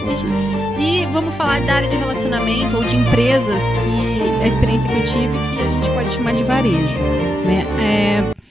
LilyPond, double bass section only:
\new Staff \with { instrumentName = "Double bass section" } { \clef bass \time 6/8 \key g \minor \tempo 4. = 87 g,,4. g,,4. | bes,,4. a,,4. | bes,,4. bes,,4. | c,4. d,4. |
ees,4. c,4. | d,8 f,8 ees,8 d,8 bes,,8 a,,8 | }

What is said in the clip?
Com certeza. E vamos falar da área de relacionamento ou de empresas que a experiência que eu tive que a gente pode chamar de varejo. Né? É,